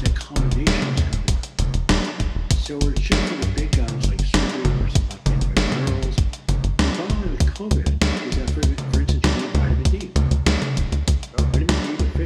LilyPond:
<<
  \new Staff \with { instrumentName = "Analog synth bass" } { \clef bass \time 4/4 \key g \major \tempo 4 = 98 e,,16 r16 e,,16 e,,16 e,,16 r16 e,16 e,,16 e,,16 r16 e,,16 e,,16 e,,16 r16 e,,16 e,,16 | g,,16 r16 g,,16 g,,16 g,,16 r16 g,16 g,,16 g,,16 r16 g,,16 g,,16 g,,16 r16 g,,16 g,,16 | g,,16 r16 g,,16 g,,16 g,,16 r16 g,16 g,,16 g,,16 r16 g,,16 g,,16 d,16 r16 g,,16 d,,16 | d,16 r16 d,16 d,16 d,16 r16 d,,16 d,16 d,16 r16 d,16 d,16 d,16 r16 d,16 d,16 |
d,16 r16 d,16 d,16 d,16 r16 d,,16 d,16 d,16 r16 d,16 d,16 d,16 r16 d,16 d,16 | }
  \new DrumStaff \with { instrumentName = "Drums" } \drummode { \time 4/4 <hh bd>16 hh16 <hh toml>16 hh16 <hh sn>16 <hh toml>16 <hh bd>16 hh16 <hh bd>16 hh16 <hh toml>16 hh16 <hh sn>16 hh16 <hh bd>8 | <hh bd>16 hh16 hh16 hh16 <hh sn>16 hh16 <hh bd>16 hh16 <hh bd>16 <hh toml>16 hh16 hh16 <hh sn>16 hh16 <hh toml>8 | <hh bd>16 hh16 <hh toml>16 hh16 <hh sn>16 <hh toml>16 <hh bd>16 hh16 <hh bd>16 hh16 <hh toml>16 hh16 <hh sn>16 hh16 <hh bd>8 | <hh bd>16 hh16 hh16 hh16 <hh sn>16 hh16 <hh bd>16 hh16 <hh bd>16 <hh toml>16 hh16 hh16 <hh sn>16 hh16 <hh toml>8 |
<hh bd>16 hh16 <hh toml>16 hh16 <hh sn>16 <hh toml>16 <hh bd>16 hh16 <hh bd>16 hh16 <hh toml>16 hh16 <hh sn>16 hh16 <hh bd>8 | }
>>